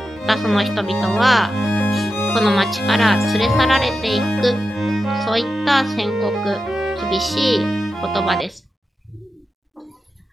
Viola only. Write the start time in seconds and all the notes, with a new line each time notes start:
0.06 D#4
0.22 C4
0.37 D#4
0.53 C4
0.69 D#4
0.85 G#4
1.01 F4
1.17 G#4
1.34 F4
1.48 C4
1.64 D#4
1.79 C4
1.97 D#4
2.12 G#4
2.28 F4
2.44 G#4
2.61 F4
2.78 C4
2.93 D#4
3.08 C4
3.23 D#4
3.39 C#4
3.54 D#4
3.71 C#4
3.89 D#4
4.04 C4
4.22 D#4
4.39 C4
4.56 D#4
4.72 D#4
5.05 C#4
5.38 D#4
6.03 A#4
6.34 G#4
6.52 F4
6.66 G4
6.98 F4
7.30 D#4
7.95 F4